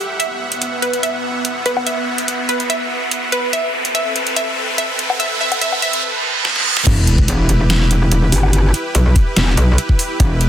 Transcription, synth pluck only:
0.00 0.14 G4 medium
0.20 0.47 E5 medium
0.82 1.02 B4 medium
1.03 1.30 E5 medium
1.66 1.85 B4 medium
1.86 2.13 E5 medium
2.49 2.68 B4 medium
2.70 2.97 E5 medium
3.32 3.52 B4 medium
3.53 3.80 E5 loud
3.95 4.22 E5 loud
4.36 4.63 E5 loud
4.78 5.05 E5 loud
5.20 5.39 E5 loud
5.41 5.60 E5 loud
5.61 5.81 E5 loud
5.82 6.02 E5 loud

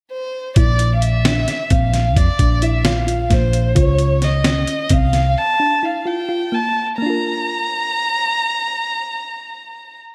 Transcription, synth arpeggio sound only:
0.57 0.86 E4 medium
1.25 1.54 D4 medium
1.71 2.00 C4 medium
2.39 2.54 D4 medium
2.62 2.77 E4 medium
2.85 3.00 F4 medium
3.07 3.22 F4 medium
3.30 3.60 A#3 medium
3.75 4.05 F4 medium
4.45 4.74 C#4 medium
4.91 5.20 C4 medium
5.60 5.75 D4 medium
5.83 5.98 E4 medium
6.06 6.21 F4 medium
6.29 6.44 F4 medium
6.52 6.82 A#3 medium
6.98 9.98 A#3 medium
7.02 10.03 D4 medium
7.02 10.07 F4 medium
7.10 10.10 A#4 medium

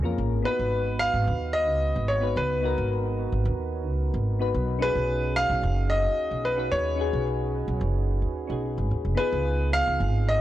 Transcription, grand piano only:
0.45 1.01 B4 medium
0.99 1.56 F5 loud
1.53 2.10 D#5 loud
2.08 2.36 C#5 medium
2.37 2.87 B4 medium
4.82 5.38 B4 loud
5.36 5.92 F5 loud
5.90 6.46 D#5 loud
6.45 6.73 B4 medium
6.72 7.23 C#5 loud
9.17 9.68 B4 medium
9.73 10.29 F5 loud
10.29 10.40 D#5 loud

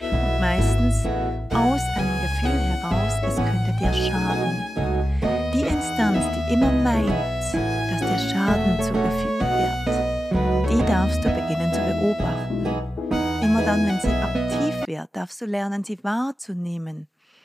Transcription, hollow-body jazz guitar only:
5.23 5.63 B3 medium
5.63 5.68 C#4 medium
5.68 6.15 D#4 medium
6.15 6.60 B3 medium
6.61 6.93 B3 medium
6.93 7.07 G#3 medium
7.07 7.54 B3 medium
7.54 8.01 E4 medium
8.01 8.47 C#4 medium
8.48 8.78 A3 medium
8.79 8.93 A3 medium
8.94 9.40 A3 medium
9.40 9.85 B3 medium
9.87 10.33 B3 medium
10.31 10.64 F#3 medium
10.64 10.79 A3 medium
10.79 11.25 B3 medium
11.26 12.65 B3 medium
13.11 13.43 D#4 medium
13.43 13.89 E4 medium
13.89 14.04 D#4 medium
14.04 14.33 B3 medium
14.35 14.83 B3 medium

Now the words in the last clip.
und meistens aus einem Gefühl heraus, es könnte dir schaden. Die Instanz, die immer meint, dass dir Schaden zugefügt wird, die darfst du beginnen zu beobachten. Immer dann, wenn sie aktiv wird, darfst du lernen, sie wahrzunehmen